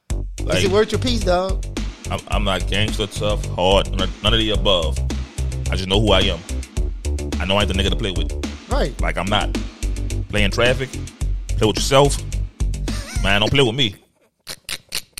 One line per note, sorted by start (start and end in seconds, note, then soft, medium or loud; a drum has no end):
0.10 0.21 G1 loud
0.10 kick loud
0.10 closed hi-hat medium
0.38 0.49 G1 medium
0.38 closed hi-hat medium
0.52 0.63 G1 medium
0.52 closed hi-hat soft
0.66 0.76 G1 loud
0.66 snare loud
0.66 closed hi-hat medium
0.93 1.04 G1 medium
0.93 closed hi-hat medium
1.07 1.18 G1 medium
1.07 closed hi-hat soft
1.21 1.32 G1 loud
1.21 closed hi-hat medium
1.49 1.60 G1 loud
1.49 kick medium
1.49 closed hi-hat medium
1.63 1.74 G1 medium
1.63 closed hi-hat medium
1.77 1.88 G1 loud
1.77 snare loud
1.77 closed hi-hat medium
2.05 2.15 F1 loud
2.05 closed hi-hat medium
2.18 closed hi-hat medium
2.32 2.43 G1 loud
2.32 kick loud
2.32 closed hi-hat medium
2.60 2.71 G1 loud
2.60 closed hi-hat medium
2.74 2.85 G1 medium
2.74 closed hi-hat medium
2.88 2.99 G1 loud
2.88 snare loud
2.88 closed hi-hat medium
3.16 3.26 G1 loud
3.16 closed hi-hat medium
3.30 3.40 G1 medium
3.30 closed hi-hat soft
3.43 3.54 G1 loud
3.43 closed hi-hat medium
3.71 3.82 G1 loud
3.71 kick medium
3.71 closed hi-hat medium
3.85 3.96 G1 medium
3.85 closed hi-hat soft
3.99 4.10 G1 loud
3.99 snare loud
3.99 closed hi-hat medium
4.27 4.37 A#1 medium
4.27 kick medium
4.27 closed hi-hat medium
4.41 closed hi-hat medium
4.55 4.65 C2 loud
4.55 kick loud
4.55 closed hi-hat medium
4.82 4.93 C2 medium
4.82 closed hi-hat medium
4.96 5.07 C2 loud
4.96 closed hi-hat medium
5.10 5.21 C2 loud
5.10 snare loud
5.10 closed hi-hat medium
5.38 5.49 C2 medium
5.38 closed hi-hat medium
5.52 5.63 C2 medium
5.52 closed hi-hat soft
5.66 5.76 C2 loud
5.66 closed hi-hat medium
5.94 6.04 C2 loud
5.94 kick medium
5.94 closed hi-hat medium
6.07 6.18 C2 loud
6.07 closed hi-hat medium
6.21 6.32 C2 loud
6.21 snare loud
6.21 closed hi-hat medium
6.49 6.60 C2 loud
6.49 closed hi-hat medium
6.63 closed hi-hat medium
6.77 6.88 D2 loud
6.77 kick loud
6.77 closed hi-hat medium
7.05 7.15 D2 loud
7.05 closed hi-hat medium
7.18 7.29 D2 loud
7.18 closed hi-hat medium
7.32 7.43 D2 loud
7.32 snare loud
7.32 closed hi-hat medium
7.60 7.71 D2 medium
7.60 closed hi-hat medium
7.74 7.85 D2 medium
7.74 closed hi-hat soft
7.88 7.99 D2 loud
7.88 kick medium
7.88 closed hi-hat medium
8.16 8.26 D2 loud
8.16 kick medium
8.16 closed hi-hat medium
8.30 8.40 D2 loud
8.30 closed hi-hat medium
8.43 8.54 D2 loud
8.43 snare loud
8.43 closed hi-hat medium
8.71 8.82 F1 medium
8.71 kick medium
8.71 closed hi-hat medium
8.85 closed hi-hat medium
8.99 9.10 G1 loud
8.99 kick loud
8.99 closed hi-hat medium
9.27 9.38 G1 medium
9.27 closed hi-hat medium
9.41 9.51 G1 medium
9.41 closed hi-hat medium
9.55 9.65 G1 loud
9.55 snare loud
9.55 closed hi-hat medium
9.82 9.93 G1 medium
9.82 closed hi-hat medium
9.96 10.07 G1 medium
9.96 closed hi-hat soft
10.10 10.21 G1 loud
10.10 closed hi-hat medium
10.38 10.49 G1 loud
10.38 kick medium
10.38 closed hi-hat medium
10.52 10.63 G1 medium
10.52 closed hi-hat soft
10.66 10.76 G1 loud
10.66 snare loud
10.66 closed hi-hat medium
10.93 11.04 F1 loud
10.93 closed hi-hat medium
11.07 closed hi-hat medium
11.21 11.32 G1 loud
11.21 kick loud
11.21 closed hi-hat medium
11.49 11.60 G1 loud
11.49 closed hi-hat medium
11.63 11.74 G1 medium
11.63 closed hi-hat medium
11.77 11.88 G1 loud
11.77 snare loud
11.77 closed hi-hat medium
12.05 12.15 G1 medium
12.05 closed hi-hat medium
12.18 12.29 G1 medium
12.18 closed hi-hat soft
12.32 12.43 G1 loud
12.32 closed hi-hat medium
12.60 12.71 G1 loud
12.60 kick medium
12.60 closed hi-hat medium
12.74 12.85 G1 loud
12.74 closed hi-hat soft
12.88 12.99 G1 loud
12.88 snare loud
12.88 closed hi-hat medium
13.16 13.26 A#1 medium
13.16 kick loud
13.16 closed hi-hat medium
13.30 closed hi-hat medium